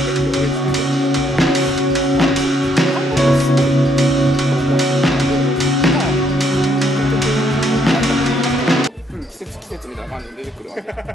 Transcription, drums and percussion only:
0, 0, Header, 1, 2, 480
1, 0, Start_track
1, 0, Key_signature, 4, "minor"
1, 0, Tempo, 810811
1, 1878, Time_signature, 4, 2, 24, 8
1, 5254, End_track
2, 0, Start_track
2, 0, Title_t, "Drums"
2, 93, Note_on_c, 9, 51, 38
2, 153, Note_off_c, 9, 51, 0
2, 198, Note_on_c, 9, 51, 60
2, 257, Note_off_c, 9, 51, 0
2, 439, Note_on_c, 9, 51, 73
2, 498, Note_off_c, 9, 51, 0
2, 677, Note_on_c, 9, 51, 56
2, 736, Note_off_c, 9, 51, 0
2, 820, Note_on_c, 9, 38, 37
2, 879, Note_off_c, 9, 38, 0
2, 917, Note_on_c, 9, 51, 77
2, 977, Note_off_c, 9, 51, 0
2, 1051, Note_on_c, 9, 51, 38
2, 1111, Note_off_c, 9, 51, 0
2, 1156, Note_on_c, 9, 51, 55
2, 1215, Note_off_c, 9, 51, 0
2, 1300, Note_on_c, 9, 38, 34
2, 1359, Note_off_c, 9, 38, 0
2, 1397, Note_on_c, 9, 51, 76
2, 1456, Note_off_c, 9, 51, 0
2, 1638, Note_on_c, 9, 51, 60
2, 1644, Note_on_c, 9, 38, 45
2, 1697, Note_off_c, 9, 51, 0
2, 1703, Note_off_c, 9, 38, 0
2, 1876, Note_on_c, 9, 51, 73
2, 1935, Note_off_c, 9, 51, 0
2, 2013, Note_on_c, 9, 51, 37
2, 2072, Note_off_c, 9, 51, 0
2, 2115, Note_on_c, 9, 51, 57
2, 2174, Note_off_c, 9, 51, 0
2, 2356, Note_on_c, 9, 51, 78
2, 2416, Note_off_c, 9, 51, 0
2, 2597, Note_on_c, 9, 51, 55
2, 2656, Note_off_c, 9, 51, 0
2, 2837, Note_on_c, 9, 51, 80
2, 2896, Note_off_c, 9, 51, 0
2, 2981, Note_on_c, 9, 38, 37
2, 3040, Note_off_c, 9, 38, 0
2, 3077, Note_on_c, 9, 51, 59
2, 3136, Note_off_c, 9, 51, 0
2, 3317, Note_on_c, 9, 51, 78
2, 3376, Note_off_c, 9, 51, 0
2, 3456, Note_on_c, 9, 38, 49
2, 3515, Note_off_c, 9, 38, 0
2, 3553, Note_on_c, 9, 51, 58
2, 3612, Note_off_c, 9, 51, 0
2, 3792, Note_on_c, 9, 51, 79
2, 3852, Note_off_c, 9, 51, 0
2, 3930, Note_on_c, 9, 51, 38
2, 3989, Note_off_c, 9, 51, 0
2, 4035, Note_on_c, 9, 51, 60
2, 4094, Note_off_c, 9, 51, 0
2, 4273, Note_on_c, 9, 51, 77
2, 4332, Note_off_c, 9, 51, 0
2, 4514, Note_on_c, 9, 51, 58
2, 4573, Note_off_c, 9, 51, 0
2, 4656, Note_on_c, 9, 38, 37
2, 4715, Note_off_c, 9, 38, 0
2, 4754, Note_on_c, 9, 51, 80
2, 4813, Note_off_c, 9, 51, 0
2, 4891, Note_on_c, 9, 51, 37
2, 4950, Note_off_c, 9, 51, 0
2, 4994, Note_on_c, 9, 51, 57
2, 5053, Note_off_c, 9, 51, 0
2, 5138, Note_on_c, 9, 38, 37
2, 5197, Note_off_c, 9, 38, 0
2, 5234, Note_on_c, 9, 51, 77
2, 5254, Note_off_c, 9, 51, 0
2, 5254, End_track
0, 0, End_of_file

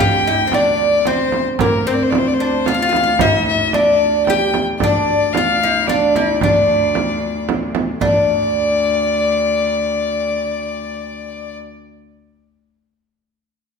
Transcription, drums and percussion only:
0, 0, Header, 1, 3, 480
1, 0, Start_track
1, 0, Tempo, 535236
1, 1433, Time_signature, 3, 2, 24, 8
1, 12367, End_track
2, 0, Start_track
2, 0, Title_t, "Darbuka"
2, 239, Note_on_c, 9, 62, 23
2, 329, Note_off_c, 9, 62, 0
2, 476, Note_on_c, 9, 63, 71
2, 566, Note_off_c, 9, 63, 0
2, 958, Note_on_c, 9, 63, 68
2, 1048, Note_off_c, 9, 63, 0
2, 1200, Note_on_c, 9, 63, 63
2, 1290, Note_off_c, 9, 63, 0
2, 1441, Note_on_c, 9, 64, 76
2, 1530, Note_off_c, 9, 64, 0
2, 1684, Note_on_c, 9, 62, 22
2, 1774, Note_off_c, 9, 62, 0
2, 1807, Note_on_c, 9, 62, 25
2, 1897, Note_off_c, 9, 62, 0
2, 1929, Note_on_c, 9, 63, 75
2, 2019, Note_off_c, 9, 63, 0
2, 2403, Note_on_c, 9, 63, 75
2, 2493, Note_off_c, 9, 63, 0
2, 2646, Note_on_c, 9, 63, 67
2, 2735, Note_off_c, 9, 63, 0
2, 2881, Note_on_c, 9, 64, 74
2, 2971, Note_off_c, 9, 64, 0
2, 3130, Note_on_c, 9, 62, 24
2, 3219, Note_off_c, 9, 62, 0
2, 3246, Note_on_c, 9, 62, 27
2, 3336, Note_off_c, 9, 62, 0
2, 3355, Note_on_c, 9, 63, 74
2, 3445, Note_off_c, 9, 63, 0
2, 3838, Note_on_c, 9, 63, 64
2, 3928, Note_off_c, 9, 63, 0
2, 4075, Note_on_c, 9, 63, 66
2, 4165, Note_off_c, 9, 63, 0
2, 4315, Note_on_c, 9, 64, 77
2, 4405, Note_off_c, 9, 64, 0
2, 4683, Note_on_c, 9, 62, 22
2, 4772, Note_off_c, 9, 62, 0
2, 4800, Note_on_c, 9, 63, 71
2, 4889, Note_off_c, 9, 63, 0
2, 5282, Note_on_c, 9, 63, 63
2, 5371, Note_off_c, 9, 63, 0
2, 5521, Note_on_c, 9, 63, 60
2, 5611, Note_off_c, 9, 63, 0
2, 5758, Note_on_c, 9, 64, 84
2, 5847, Note_off_c, 9, 64, 0
2, 5999, Note_on_c, 9, 62, 23
2, 6089, Note_off_c, 9, 62, 0
2, 6241, Note_on_c, 9, 63, 67
2, 6331, Note_off_c, 9, 63, 0
2, 6721, Note_on_c, 9, 63, 62
2, 6811, Note_off_c, 9, 63, 0
2, 6963, Note_on_c, 9, 63, 57
2, 7053, Note_off_c, 9, 63, 0
2, 7201, Note_on_c, 9, 64, 69
2, 7291, Note_off_c, 9, 64, 0
2, 12367, End_track
3, 0, Start_track
3, 0, Title_t, "Frame drum"
3, 465, Note_on_c, 9, 64, 61
3, 555, Note_off_c, 9, 64, 0
3, 946, Note_on_c, 9, 64, 59
3, 1035, Note_off_c, 9, 64, 0
3, 1187, Note_on_c, 9, 64, 58
3, 1276, Note_off_c, 9, 64, 0
3, 1425, Note_on_c, 9, 64, 87
3, 1515, Note_off_c, 9, 64, 0
3, 1905, Note_on_c, 9, 64, 64
3, 1995, Note_off_c, 9, 64, 0
3, 2388, Note_on_c, 9, 64, 67
3, 2478, Note_off_c, 9, 64, 0
3, 2625, Note_on_c, 9, 64, 60
3, 2714, Note_off_c, 9, 64, 0
3, 2862, Note_on_c, 9, 64, 95
3, 2952, Note_off_c, 9, 64, 0
3, 3347, Note_on_c, 9, 64, 62
3, 3437, Note_off_c, 9, 64, 0
3, 3832, Note_on_c, 9, 64, 65
3, 3921, Note_off_c, 9, 64, 0
3, 4070, Note_on_c, 9, 64, 59
3, 4159, Note_off_c, 9, 64, 0
3, 4306, Note_on_c, 9, 64, 75
3, 4396, Note_off_c, 9, 64, 0
3, 4795, Note_on_c, 9, 64, 63
3, 4884, Note_off_c, 9, 64, 0
3, 5272, Note_on_c, 9, 64, 66
3, 5362, Note_off_c, 9, 64, 0
3, 5521, Note_on_c, 9, 64, 65
3, 5610, Note_off_c, 9, 64, 0
3, 5751, Note_on_c, 9, 64, 83
3, 5841, Note_off_c, 9, 64, 0
3, 6234, Note_on_c, 9, 64, 62
3, 6324, Note_off_c, 9, 64, 0
3, 6714, Note_on_c, 9, 64, 75
3, 6804, Note_off_c, 9, 64, 0
3, 6948, Note_on_c, 9, 64, 68
3, 7037, Note_off_c, 9, 64, 0
3, 7184, Note_on_c, 9, 64, 69
3, 7274, Note_off_c, 9, 64, 0
3, 12367, End_track
0, 0, End_of_file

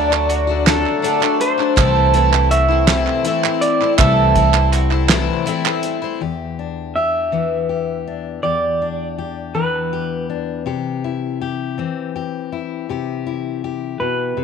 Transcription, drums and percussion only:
0, 0, Header, 1, 2, 480
1, 0, Start_track
1, 0, Key_signature, 1, "minor"
1, 0, Tempo, 741656
1, 1146, Time_signature, 6, 3, 24, 8
1, 9344, End_track
2, 0, Start_track
2, 0, Title_t, "Drums"
2, 83, Note_on_c, 9, 39, 68
2, 148, Note_off_c, 9, 39, 0
2, 192, Note_on_c, 9, 42, 58
2, 257, Note_off_c, 9, 42, 0
2, 434, Note_on_c, 9, 38, 91
2, 434, Note_on_c, 9, 39, 83
2, 434, Note_on_c, 9, 42, 69
2, 499, Note_off_c, 9, 38, 0
2, 499, Note_off_c, 9, 39, 0
2, 499, Note_off_c, 9, 42, 0
2, 557, Note_on_c, 9, 39, 27
2, 622, Note_off_c, 9, 39, 0
2, 675, Note_on_c, 9, 42, 59
2, 740, Note_off_c, 9, 42, 0
2, 795, Note_on_c, 9, 39, 61
2, 860, Note_off_c, 9, 39, 0
2, 911, Note_on_c, 9, 42, 57
2, 976, Note_off_c, 9, 42, 0
2, 1036, Note_on_c, 9, 39, 29
2, 1101, Note_off_c, 9, 39, 0
2, 1146, Note_on_c, 9, 36, 102
2, 1146, Note_on_c, 9, 42, 77
2, 1153, Note_on_c, 9, 39, 90
2, 1211, Note_off_c, 9, 36, 0
2, 1211, Note_off_c, 9, 42, 0
2, 1218, Note_off_c, 9, 39, 0
2, 1384, Note_on_c, 9, 42, 59
2, 1448, Note_off_c, 9, 42, 0
2, 1511, Note_on_c, 9, 39, 71
2, 1576, Note_off_c, 9, 39, 0
2, 1625, Note_on_c, 9, 42, 61
2, 1690, Note_off_c, 9, 42, 0
2, 1861, Note_on_c, 9, 38, 95
2, 1861, Note_on_c, 9, 42, 74
2, 1865, Note_on_c, 9, 39, 88
2, 1925, Note_off_c, 9, 38, 0
2, 1925, Note_off_c, 9, 42, 0
2, 1929, Note_off_c, 9, 39, 0
2, 1986, Note_on_c, 9, 39, 29
2, 2050, Note_off_c, 9, 39, 0
2, 2101, Note_on_c, 9, 42, 58
2, 2166, Note_off_c, 9, 42, 0
2, 2228, Note_on_c, 9, 39, 71
2, 2293, Note_off_c, 9, 39, 0
2, 2341, Note_on_c, 9, 42, 59
2, 2406, Note_off_c, 9, 42, 0
2, 2469, Note_on_c, 9, 39, 28
2, 2534, Note_off_c, 9, 39, 0
2, 2578, Note_on_c, 9, 42, 81
2, 2580, Note_on_c, 9, 36, 101
2, 2581, Note_on_c, 9, 39, 96
2, 2643, Note_off_c, 9, 42, 0
2, 2645, Note_off_c, 9, 36, 0
2, 2646, Note_off_c, 9, 39, 0
2, 2819, Note_on_c, 9, 36, 69
2, 2819, Note_on_c, 9, 42, 58
2, 2884, Note_off_c, 9, 36, 0
2, 2884, Note_off_c, 9, 42, 0
2, 2938, Note_on_c, 9, 39, 78
2, 3003, Note_off_c, 9, 39, 0
2, 3060, Note_on_c, 9, 42, 58
2, 3063, Note_on_c, 9, 39, 30
2, 3125, Note_off_c, 9, 42, 0
2, 3128, Note_off_c, 9, 39, 0
2, 3178, Note_on_c, 9, 39, 30
2, 3243, Note_off_c, 9, 39, 0
2, 3295, Note_on_c, 9, 39, 89
2, 3297, Note_on_c, 9, 38, 100
2, 3297, Note_on_c, 9, 42, 65
2, 3360, Note_off_c, 9, 39, 0
2, 3362, Note_off_c, 9, 38, 0
2, 3362, Note_off_c, 9, 42, 0
2, 3539, Note_on_c, 9, 42, 58
2, 3604, Note_off_c, 9, 42, 0
2, 3661, Note_on_c, 9, 39, 71
2, 3725, Note_off_c, 9, 39, 0
2, 3772, Note_on_c, 9, 42, 50
2, 3837, Note_off_c, 9, 42, 0
2, 9344, End_track
0, 0, End_of_file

